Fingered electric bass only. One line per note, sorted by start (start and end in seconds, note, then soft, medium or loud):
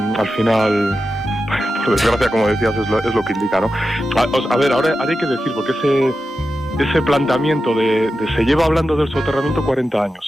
0.90 1.20 G1 medium
1.25 1.55 G#1 medium
1.94 2.23 C2 medium
2.46 3.26 G1 medium
3.64 3.98 A1 medium
3.98 4.28 A#1 medium
6.38 6.68 D2 medium
6.73 7.03 D#2 medium
8.29 8.44 C#2 medium
8.44 8.60 C2 medium
8.63 8.76 C#2 medium
8.77 9.08 D#2 medium
9.13 9.29 G1 medium
9.47 9.73 G#1 medium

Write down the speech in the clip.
al final, por desgracia, como decías, es lo, es lo que indica, ¿no? A, a, ver, ahora, hay que decir, porque ese, ese planteamiento de, se lleva hablando del soterramiento 40 años.